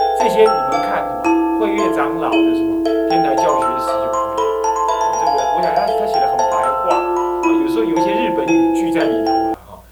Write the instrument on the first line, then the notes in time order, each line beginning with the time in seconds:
music box
Already playing: B4 G5
0.20 C5 E5 A5
0.46 G5 E6
0.72 D4 B4 F5 D6
1.24 E4 A5 D6
1.78 A4 E5 C6
2.32 E4 G#4 E5
2.85 A4 E5
3.10 G5
3.37 C5 E5 A5
3.49 C6
3.62 E6
3.88 C5 E5 D6
4.13 C6
4.38 A4 B5
4.64 A5
4.76 C6
4.88 B4 E5 B5
5.01 A5
5.13 G#5
5.27 F5
5.38 B4 E5 G#5
5.63 E5
5.76 F5
5.88 A4 E5
6.14 G5
6.39 C5 E5 A5
6.52 C6
6.63 E6
6.90 F4 D5 A5 D6
7.17 B5
7.43 E4 B5
7.96 C5 A5
8.48 E4 B4 G#5
9.00 A4 E5
9.27 G5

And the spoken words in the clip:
这些你们看什么？慧月长老的什么天台教学史就可以了。啊，这个我想他他写的很白话啊，有时候有一些日本语句在里头了哈。